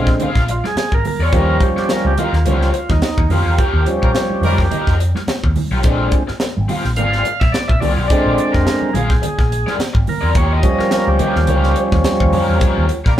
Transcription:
Already playing: A#1 D3 G#3 C4
0.07 muted overdriven electric guitar stroke, kick, snare
0.20 C4 F4 G#4 F5, muted picked electric bass stroke, closed hi-hat, muted conga, low conga
0.35 A#1, kick, snare
0.48 F4, muted overdriven electric guitar stroke, closed hi-hat, muted conga
0.64 G#4, muted overdriven electric guitar stroke, snare, high conga
0.76 G#4, muted picked electric bass stroke, muted overdriven electric guitar stroke, snare, closed hi-hat
0.92 G#1 A#4, muted overdriven electric guitar stroke, kick
1.05 A#4, open hi-hat, muted conga, high conga, low conga
1.19 E2 C4 F4 G#4 C#5 D5
1.32 D#2 F3 G3 A#3 C#4 F4 G4 A#4 C#5, kick, closed hi-hat, muted conga
1.60 G4, kick, closed hi-hat, muted conga
1.76 G4, muted picked electric bass stroke, muted overdriven electric guitar stroke, snare
1.89 A#4, muted overdriven electric guitar stroke, snare, closed hi-hat, muted conga
2.05 C#2 G4, high conga
2.18 A#3 F4 G4 D#5, closed hi-hat, high conga, low conga
2.33 D#2, muted overdriven electric guitar stroke, snare
2.45 C#2 F3 G3 A3 C#4 E4 F#4 C5, closed hi-hat, muted conga, low conga
2.56 A#3 F4 G4 C#5
2.62 snare
2.73 muted overdriven electric guitar stroke, closed hi-hat, muted conga
2.89 D#2 D#4, muted overdriven electric guitar stroke, kick, snare, high conga
3.02 muted overdriven electric guitar stroke, snare, closed hi-hat, muted conga
3.18 D#2, muted overdriven electric guitar stroke, kick
3.29 F2 A#3 F4 G4 C#5, open hi-hat, high conga, low conga
3.45 E2 A#3 F4 G4 C#5
3.57 A#3 F4 G4 C#5, kick, closed hi-hat, muted conga
3.73 D#2
3.86 F3 G3 C#4, closed hi-hat
4.02 A#1 G3 A#3 F4 A#4, muted overdriven electric guitar stroke, kick
4.15 muted overdriven electric guitar stroke, snare, closed hi-hat, muted conga
4.30 high conga
4.42 F2 G3 A#3 F4 G4 A#4 D#5, open hi-hat, muted conga, high conga, low conga
4.58 muted overdriven electric guitar stroke, kick, snare
4.70 A#3 F4 G4 D#5, muted picked electric bass stroke, closed hi-hat, muted conga, low conga
4.87 F2, kick, snare
4.99 muted overdriven electric guitar stroke, closed hi-hat
5.15 muted overdriven electric guitar stroke, snare, high conga
5.27 muted picked electric bass stroke, muted overdriven electric guitar stroke, snare, closed hi-hat, muted conga
5.43 D#2, muted overdriven electric guitar stroke, kick
5.56 open hi-hat, muted conga, high conga, low conga
5.71 B1 A#3 F4 G4 C#5
5.83 A#1 D3 G#3 C4 F4 G#4 D5, kick, closed hi-hat, muted conga
6.12 kick, closed hi-hat, muted conga
6.27 muted overdriven electric guitar stroke, muted picked electric bass stroke, snare
6.40 muted overdriven electric guitar stroke, snare, closed hi-hat, muted conga
6.57 G#1, high conga
6.68 C4 F4 G#4 F5, open hi-hat, high conga, low conga
6.85 A#1, muted overdriven electric guitar stroke, snare
6.96 G#1 C4 F4 G#4 D5 F5, closed hi-hat, muted conga, low conga
7.13 snare
7.25 muted overdriven electric guitar stroke, closed hi-hat, muted conga
7.40 A#1 E5, muted overdriven electric guitar stroke, kick, snare, high conga
7.52 D5, muted overdriven electric guitar stroke, snare, closed hi-hat, muted conga
7.68 A#1 E5, muted overdriven electric guitar stroke, kick
7.80 C2 C4 F4 G#4 D5, open hi-hat, high conga, low conga
7.97 B1 C4 F4 G#4 D5
8.08 D3 G#3 C4 F4 G#4 D5, kick, closed hi-hat, muted conga
8.26 A#1
8.38 closed hi-hat, muted conga
8.52 F1 A#4, muted overdriven electric guitar stroke, kick, snare
8.66 muted overdriven electric guitar stroke, snare, closed hi-hat, muted conga
8.82 high conga
8.93 A#1 C4 F4 G#4 F5, closed hi-hat, muted conga, high conga, low conga
9.10 muted overdriven electric guitar stroke, kick, snare
9.22 muted overdriven electric guitar stroke, muted picked electric bass stroke, closed hi-hat, muted conga, low conga
9.38 A#1, muted overdriven electric guitar stroke, kick, snare
9.52 closed hi-hat, muted conga
9.66 C4 F4 G#4 D5, snare, high conga
9.77 muted overdriven electric guitar stroke, muted picked electric bass stroke, snare, closed hi-hat, muted conga
9.93 G#1, muted overdriven electric guitar stroke, kick
10.07 A#4, open hi-hat, muted conga, high conga, low conga
10.21 E2 C4 F4 G#4 D5
10.34 D#2 A#3 F4 G4 C#5, kick, closed hi-hat, muted conga
10.52 D#5
10.63 F3 G3 C#4, kick, closed hi-hat, muted conga
10.79 A#4, muted overdriven electric guitar stroke, muted picked electric bass stroke, snare
10.91 A#4, muted overdriven electric guitar stroke, snare, closed hi-hat
11.08 C#2 G4, high conga
11.19 A#3 F4 G4 D#5, closed hi-hat, high conga, low conga
11.36 D#2, muted overdriven electric guitar stroke, snare
11.47 C#2 A#3 F4 G4 C#5, closed hi-hat, muted conga, low conga
11.64 snare
11.76 muted overdriven electric guitar stroke, closed hi-hat, muted conga
11.92 D#2, muted overdriven electric guitar stroke, kick, snare, high conga
12.04 muted overdriven electric guitar stroke, snare, closed hi-hat
12.20 D#2, muted overdriven electric guitar stroke, kick
12.33 F2 A#3 F4 G4 C#5, open hi-hat, muted conga, high conga, low conga
12.47 E2 A#3 F4 G4 C#5
12.60 A#3 F4 G4 C#5, kick, closed hi-hat, muted conga
12.78 D#2
12.89 closed hi-hat, muted conga
13.04 A#1 G3 A#3 F4 A#4, muted overdriven electric guitar stroke, kick, snare

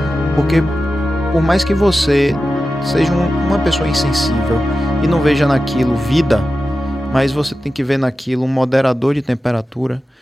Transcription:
Already playing: C#2 C#3 D#3 D#4 F4 G#4 C#5 D#5 F6
0.13 C#4
0.27 D#4
0.40 D#4
0.47 F4
0.66 C#3 D#4 F4 G#4 C#5 F6
0.86 D#5
0.92 D#4
1.06 A#4 F5
1.18 F4
1.26 C#5
1.46 D#4 F4 C#5
1.68 C#4
1.73 F4
1.87 G#3 C#5
2.01 D#4
2.09 C#4
2.27 C#2 C#3 C#4 D#4 F4 C#5 D#5 F5 C#6
2.35 C#3 C#4
2.42 C#4 D#4
2.49 D#4 F4
2.56 F4 D#5
2.64 D#5

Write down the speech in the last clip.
porque por mais que você seja um, uma pessoa insensível e não veja naquilo vida, mas você tem que ver naquilo um moderador de temperatura,